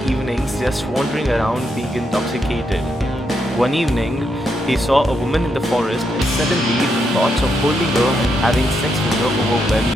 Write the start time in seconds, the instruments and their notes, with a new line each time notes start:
Already playing: picked electric bass G#1, clean electric guitar G#2 D#3
0.08 clean electric guitar G#3 C4 D#4 G#4, kick
0.24 clean electric guitar G#3 C4 D#4 G#4
0.38 picked electric bass G#1, kick, open hi-hat
0.53 clean electric guitar G#3 C4 D#4 G#4
0.67 picked electric bass G#1, clean electric guitar G#3 C4 D#4 G#4, kick
0.82 clean electric guitar G#3 C4 D#4 G#4
0.95 picked electric bass D2, clean electric guitar G#2 D#3 G#3 C4 D#4, snare, open hi-hat
0.99 clean electric guitar G#4
1.25 picked electric bass D#2, clean electric guitar D#3 G3 A#3 D#4 G4, kick
1.40 clean electric guitar A#3 D#4 G4
1.54 picked electric bass D#2, clean electric guitar D#3 G3 A#3 D#4 G4, open hi-hat
1.69 clean electric guitar A#3 D#4 G4
1.83 picked electric bass D#2
1.99 clean electric guitar A#3 D#4 G4
2.12 picked electric bass D#2, clean electric guitar D#3 G3 A#3 D#4 G4, snare, open hi-hat
2.42 picked electric bass D#2, clean electric guitar G3 A#3 D#4 G4, kick
2.56 clean electric guitar A#3 D#4 G4
2.72 picked electric bass D#2, kick, open hi-hat
2.84 clean electric guitar A#3 D#4 G4
3.00 picked electric bass C3, clean electric guitar G3 A#3 D#4 G4, kick
3.15 clean electric guitar A#3 D#4 G4
3.29 picked electric bass C2, clean electric guitar D#3 G3 A#3 D#4 G4, snare, open hi-hat
3.59 clean electric guitar G3 A#3 D#4 G4
3.74 clean electric guitar A#3 D#4 G4
3.88 picked electric bass A#1, clean electric guitar A#2 D3 F3 A#3 D4 A#4, kick, open hi-hat
4.03 clean electric guitar F3 A#3 D4 A#4
4.17 picked electric bass A#1
4.31 clean electric guitar F3 A#3 D4 A#4
4.45 picked electric bass A#1, clean electric guitar A#2 D3 F3 A#3 D4 A#4, snare, open hi-hat
4.75 clean electric guitar F3 A#3 D4 A#4, kick
4.89 clean electric guitar F3 A#3 D4 A#4
5.05 picked electric bass A#1, kick, open hi-hat
5.20 clean electric guitar F3 A#3 D4 A#4
5.34 picked electric bass A#1, clean electric guitar F3 A#3 D4 A#4, kick
5.49 clean electric guitar F3 A#3 D4 A#4
5.62 picked electric bass A#1, clean electric guitar A#2 D3 F3 A#3 D4 A#4, snare, open hi-hat
5.91 picked electric bass A#1, clean electric guitar F3 A#3 D4 A#4, snare
6.06 clean electric guitar F3 A#3 D4 A#4
6.21 picked electric bass C2, distorted electric guitar C3 G3 C4 D4, kick, crash
6.35 distorted electric guitar G3 C4 D4
6.50 picked electric bass A#2, distorted electric guitar C3 G3 C4 D4
6.64 distorted electric guitar G3 C4 D4
6.78 picked electric bass A#2, distorted electric guitar C3 G3 C4 D4, snare, open hi-hat
6.93 distorted electric guitar G3 C4 D4
7.06 distorted electric guitar C3 G3 C4 D4, muted distorted electric guitar stroke
7.22 distorted electric guitar G3 C4 D4
7.38 picked electric bass C2, kick, open hi-hat
7.51 distorted electric guitar G3 C4 D4
7.55 distorted electric guitar G3
7.66 picked electric bass C2, distorted electric guitar C3 G3 C4 D4
7.81 distorted electric guitar G3 C4 D4
7.95 picked electric bass C2, distorted electric guitar C3 G3 C4 D4, snare, open hi-hat
8.10 distorted electric guitar G3 C4 D4
8.25 picked electric bass G1, distorted electric guitar C3 G3 C4 D4, kick
8.37 distorted electric guitar G3 C4 D4
8.53 picked electric bass G#1, distorted electric guitar G#2 D#3 G#3 C4 D#4, kick, open hi-hat
8.67 distorted electric guitar G#3 C4 D#4
8.82 picked electric bass G#1, distorted electric guitar D#3 G#3 C4 D#4
8.95 distorted electric guitar G#3 C4 D#4
9.11 picked electric bass G#1, distorted electric guitar G#2 D#3 G#3 C4 D#4, snare, open hi-hat
9.26 distorted electric guitar G#3 C4 D#4
9.39 picked electric bass G#1, distorted electric guitar D#3 G#3 C4 D#4, muted distorted electric guitar stroke
9.55 distorted electric guitar G#3 C4 D#4
9.69 picked electric bass G#1, kick, open hi-hat
9.84 distorted electric guitar G#3 C4 D#4